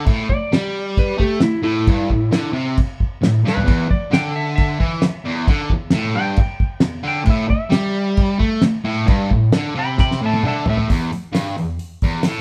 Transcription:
0.06 distorted electric guitar A2, kick, crash
0.29 electric slide guitar D5, muted distorted electric guitar stroke, kick
0.52 distorted electric guitar G3, snare, crash
0.97 electric slide guitar B4, kick, crash
1.18 distorted electric guitar A3, electric slide guitar G4, kick
1.40 electric slide guitar E4, muted distorted electric guitar stroke, snare, crash
1.62 distorted electric guitar A2, electric slide guitar E4
1.87 distorted electric guitar G2, kick, crash
2.10 distorted electric guitar A2, kick
2.31 distorted electric guitar D3, snare, crash
2.53 distorted electric guitar C3
2.77 kick, crash
3.00 kick
3.22 distorted electric guitar A2, snare, crash
3.45 distorted electric guitar G2, electric slide guitar B4, snare
3.57 floor tom
3.65 distorted electric guitar E2, kick, crash
3.89 electric slide guitar D5, muted distorted electric guitar stroke, kick
4.11 distorted electric guitar D3, electric slide guitar G5, snare, crash
4.36 electric slide guitar E5
4.56 electric slide guitar E5, kick, crash
4.80 distorted electric guitar E3, kick
5.02 muted distorted electric guitar stroke, snare, crash
5.25 distorted electric guitar E2
5.48 distorted electric guitar D3, kick, crash
5.70 distorted electric guitar E2, kick
5.90 distorted electric guitar A2, snare, crash
6.14 distorted electric guitar G2, electric slide guitar G5
6.36 kick, crash
6.60 kick
6.80 distorted electric guitar E2, snare, crash
7.03 distorted electric guitar D3
7.08 electric slide guitar G5
7.25 distorted electric guitar A2, kick, crash
7.30 electric slide guitar E5
7.48 electric slide guitar E5, muted distorted electric guitar stroke, kick
7.70 distorted electric guitar G3, snare, crash
8.17 kick, crash
8.39 distorted electric guitar A3, kick
8.62 muted distorted electric guitar stroke, snare, crash
8.84 distorted electric guitar A2
9.06 distorted electric guitar G2, kick, crash
9.31 distorted electric guitar A2, kick
9.52 distorted electric guitar D3, snare, crash
9.75 distorted electric guitar C3, electric slide guitar G5 B5
9.98 electric slide guitar G5 B5, kick, snare
10.11 snare
10.21 distorted electric guitar A2, electric slide guitar E5
10.26 electric slide guitar A5
10.34 high tom
10.43 distorted electric guitar D3, electric slide guitar E5, mid tom
10.48 electric slide guitar A5
10.66 distorted electric guitar A2, electric slide guitar E5, floor tom
10.77 floor tom
10.89 distorted electric guitar E2, kick, open hi-hat
11.13 muted distorted electric guitar stroke, open hi-hat
11.33 distorted electric guitar G2, snare, open hi-hat
11.57 distorted electric guitar E2, open hi-hat
11.79 open hi-hat
12.02 distorted electric guitar E2, kick, open hi-hat
12.23 distorted electric guitar A2, snare, open hi-hat

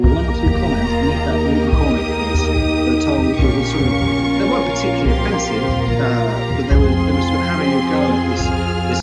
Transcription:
0.03 double bass section D#2, trombone section A#3, french horn section A#3, viola section A#3 G4, violin section A#4 D#5 A#5, cello section A#4, taiko, sub drop
0.46 cello section G4, taiko low
0.67 taiko low
0.88 cello section F4
1.30 cello section D#4
1.71 french horn section D#4, trombone section D#4, cello section G4, violin section D#6, taiko
2.14 cello section A#4
2.35 taiko low
2.56 cello section G4, taiko
3.18 taiko low
3.38 double bass section A#1, viola section A#3 F4, french horn section C#4, trombone section C#4, violin section A#4 F5 C#6, taiko
3.81 taiko low
4.02 taiko low
4.23 cello section F4
5.06 trombone section C4, french horn section C4, cello section G4, violin section C6, taiko
5.68 taiko low
5.87 trombone section A#3, french horn section A#3, cello section F4, violin section A#5, taiko
6.30 cello section G4
6.50 taiko low
6.70 timpani F2, double bass section F2, trombone section C4, viola section C4 F4, french horn section C4, cello section G#4, violin section G#4 G#5 C6, taiko
7.13 cello section F4
7.54 cello section G4
7.96 cello section G#4
8.38 trombone section F4, french horn section F4, violin section F6, taiko

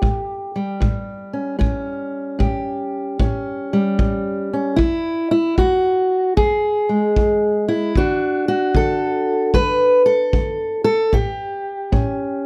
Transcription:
Already playing: steel-string acoustic guitar G4
0.02 steel-string acoustic guitar A2, kick
0.56 steel-string acoustic guitar G3
0.80 steel-string acoustic guitar A2, kick
1.33 steel-string acoustic guitar C#4
1.59 steel-string acoustic guitar A2 C#4, kick
2.39 steel-string acoustic guitar A2 G4, kick
3.20 steel-string acoustic guitar A2 C#4, kick
3.73 steel-string acoustic guitar G3
3.99 steel-string acoustic guitar A2, kick
4.53 steel-string acoustic guitar C#4
4.76 steel-string acoustic guitar E2 E4, kick
5.31 steel-string acoustic guitar E4
5.58 steel-string acoustic guitar E2 F#4, kick
6.37 steel-string acoustic guitar E2 G#4, kick
6.89 steel-string acoustic guitar G#3
7.16 steel-string acoustic guitar E2, kick
7.68 steel-string acoustic guitar E4
7.96 steel-string acoustic guitar D3 D4 F#4, kick
8.48 steel-string acoustic guitar F#4
8.75 steel-string acoustic guitar D3 A4, kick
9.54 steel-string acoustic guitar D3 B4, kick
10.06 steel-string acoustic guitar A4
10.33 steel-string acoustic guitar D3, kick
10.84 steel-string acoustic guitar A4
11.12 steel-string acoustic guitar A2 G4, kick
11.92 steel-string acoustic guitar A2 C#4, kick

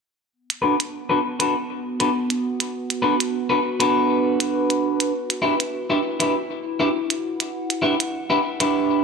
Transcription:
0.33 ambient pad B3
0.50 closed hi-hat
0.62 clean electric guitar D4 F#4 A4 B4
0.80 closed hi-hat
1.09 clean electric guitar D4 F#4 A4 B4
1.25 ambient pad F#4
1.40 clean electric guitar D4 F#4 A4 B4, closed hi-hat
2.00 clean electric guitar D4 F#4 A4 B4, ambient pad B4, closed hi-hat
2.30 closed hi-hat
2.60 closed hi-hat
2.90 closed hi-hat
3.02 clean electric guitar D4 F#4 A4 B4
3.20 closed hi-hat
3.50 clean electric guitar D4 F#4 A4 B4
3.80 clean electric guitar D4 F#4 A4 B4, closed hi-hat
4.40 closed hi-hat
4.70 closed hi-hat
5.00 closed hi-hat
5.13 ambient pad E4
5.30 closed hi-hat
5.42 clean electric guitar D4 E4 G4 B4
5.60 closed hi-hat
5.90 clean electric guitar D4 E4 G4 B4
6.20 clean electric guitar D4 E4 G4 B4, closed hi-hat
6.80 clean electric guitar D4 E4 G4 B4
7.02 ambient pad F#5
7.10 closed hi-hat
7.40 closed hi-hat
7.70 closed hi-hat
7.82 clean electric guitar D4 E4 G4 B4
8.00 closed hi-hat
8.30 clean electric guitar D4 E4 G4 B4
8.60 clean electric guitar D4 E4 G4 B4, closed hi-hat

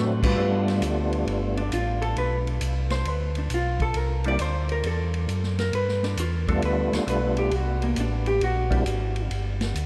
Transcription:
Already playing: tonewheel organ A2 F#3 A3 C4 D4 F#4
0.23 hollow-body jazz guitar G3 D4 F4 B4, kick, crash
0.37 tonewheel organ G2 G3 A3 B3 D4 F4
0.68 snare, ride
0.81 tonewheel organ D2, hi-hat pedal, ride
1.13 ride
1.26 tonewheel organ G1, ride
1.57 hollow-body jazz guitar D4, ride
1.72 tonewheel organ A1, hollow-body jazz guitar F4, hi-hat pedal, ride
2.02 hollow-body jazz guitar A4, ride
2.16 tonewheel organ B1, hollow-body jazz guitar B4, ride
2.47 ride
2.61 tonewheel organ C2, hi-hat pedal, ride
2.90 hollow-body jazz guitar C5, snare, ride
3.05 tonewheel organ D2, hollow-body jazz guitar B4, ride
3.35 hollow-body jazz guitar D4, ride
3.50 tonewheel organ B1, hi-hat pedal, ride
3.54 hollow-body jazz guitar F4
3.80 hollow-body jazz guitar A4, kick, ride
3.94 tonewheel organ C2, hollow-body jazz guitar A#4, ride
4.24 tonewheel organ G3 A#3 C4 D4 E4, hollow-body jazz guitar D5, ride
4.39 tonewheel organ D2, hollow-body jazz guitar C5, hi-hat pedal, ride
4.69 hollow-body jazz guitar A#4, ride
4.83 tonewheel organ E2, hollow-body jazz guitar A4, ride
5.14 ride
5.28 tonewheel organ F#2, hi-hat pedal, ride
5.43 snare
5.58 hollow-body jazz guitar A#4, snare, ride
5.73 tonewheel organ G2, hollow-body jazz guitar B4, ride
5.88 snare
6.03 hollow-body jazz guitar D4, snare, ride
6.17 tonewheel organ E2, hollow-body jazz guitar F4, hi-hat pedal, ride
6.47 tonewheel organ G3 A3 B3 D4 F4, hollow-body jazz guitar A4, kick, ride
6.62 tonewheel organ D2, hollow-body jazz guitar B4, ride
6.92 tonewheel organ D2, hollow-body jazz guitar C5, snare, ride
7.06 tonewheel organ B1 G3 A3 B3 D4 F4, hollow-body jazz guitar B4, hi-hat pedal, ride
7.37 hollow-body jazz guitar G4, ride
7.51 tonewheel organ C2, ride
7.55 hollow-body jazz guitar F#4
7.82 hollow-body jazz guitar A#3, ride
7.96 tonewheel organ A1, hi-hat pedal, ride
8.00 hollow-body jazz guitar D4
8.26 hollow-body jazz guitar G4, ride
8.41 tonewheel organ A#1, hollow-body jazz guitar F#4, ride
8.70 tonewheel organ G3 A#3 C4 D4 E4, kick, ride
8.85 tonewheel organ G#1, hi-hat pedal, ride
9.16 ride
9.30 tonewheel organ G1, ride
9.61 snare, ride
9.75 tonewheel organ D2, hi-hat pedal, ride

